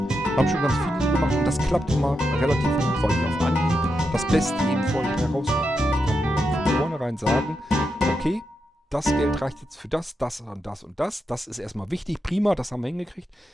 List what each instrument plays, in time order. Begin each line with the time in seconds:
Already playing: steel-string acoustic guitar G2 B3 G4
0.10 steel-string acoustic guitar D4, clean electric guitar B4, low conga, shekere
0.25 clean electric guitar A4, high conga, low agogo
0.39 fingered electric bass G2, steel-string acoustic guitar D3, clean electric guitar F#4, low conga
0.54 clean electric guitar G4
0.68 fingered electric bass D2, steel-string acoustic guitar D3 D4, clean electric guitar A4, low agogo, shekere
0.85 clean electric guitar E4
1.00 fingered electric bass C2, clean electric guitar D4, steel-string acoustic guitar D4, shekere
1.15 clean electric guitar C4, low agogo
1.30 fingered electric bass D2, clean electric guitar D4, steel-string acoustic guitar F#4, shekere
1.45 fingered electric bass D2, high conga
1.59 steel-string acoustic guitar A3, low conga, low agogo, shekere
1.75 high conga
1.88 fingered electric bass D2, steel-string acoustic guitar D3 B3 G4, low conga, shekere
2.19 fingered electric bass D2, steel-string acoustic guitar B3, clean electric guitar C5, low agogo, shekere
2.35 clean electric guitar A#4
2.48 fingered electric bass D2, steel-string acoustic guitar G4, clean electric guitar B4, low conga, shekere
2.64 clean electric guitar D4, high conga, low agogo
2.78 fingered electric bass B2, steel-string acoustic guitar G3, clean electric guitar G4, low conga, shekere
2.94 fingered electric bass B1, clean electric guitar B4
3.09 steel-string acoustic guitar E2 B3 C4 E4, fingered electric bass E2, clean electric guitar C5, low agogo, shekere
3.26 clean electric guitar B4
3.40 fingered electric bass E2, steel-string acoustic guitar B3, clean electric guitar A4, shekere
3.56 clean electric guitar G#4, low agogo
3.69 steel-string acoustic guitar E2, clean electric guitar G4, shekere
3.84 clean electric guitar B3, high conga
3.99 steel-string acoustic guitar F#2, low conga, low agogo, shekere
4.15 clean electric guitar G4, high conga
4.29 steel-string acoustic guitar G2 B3 D4, fingered electric bass G2, clean electric guitar F#4, low conga, shekere
4.45 clean electric guitar E4
4.59 fingered electric bass G2, steel-string acoustic guitar B3, clean electric guitar D4, low agogo, shekere
4.76 clean electric guitar C4
4.87 clean electric guitar B3, steel-string acoustic guitar D4, low conga, shekere
5.04 clean electric guitar G3, high conga, low agogo
5.17 fingered electric bass D#2, steel-string acoustic guitar D3, low conga, shekere
5.47 fingered electric bass D2, steel-string acoustic guitar D3 D4 F#4, clean electric guitar D5, low agogo, shekere
5.63 clean electric guitar E5
5.77 fingered electric bass C2, steel-string acoustic guitar D4, clean electric guitar D5, shekere
5.92 clean electric guitar B4, low agogo
6.07 fingered electric bass D2, steel-string acoustic guitar F#4, clean electric guitar A4, shekere
6.24 fingered electric bass D2, clean electric guitar G4
6.37 clean electric guitar F#4, muted steel-string acoustic guitar stroke, low conga, low agogo, shekere
6.52 clean electric guitar E4, high conga
6.66 fingered electric bass D2, steel-string acoustic guitar A3 B3 D4, clean electric guitar G4 A4 B4, high conga, low agogo, shekere
7.26 fingered electric bass D2, steel-string acoustic guitar A3 B3 D4, clean electric guitar G4 A4 B4, high conga, low agogo, shekere
7.70 fingered electric bass D2, steel-string acoustic guitar A3 B3 D4, clean electric guitar G4 A4 B4, high conga, low agogo, shekere
8.01 fingered electric bass E2, steel-string acoustic guitar G3 B3 C4, clean electric guitar G4 B4 C5, high conga, low agogo, shekere
9.04 fingered electric bass D2, steel-string acoustic guitar D3 A3 D4 F#4, clean electric guitar D4, high conga, low agogo, shekere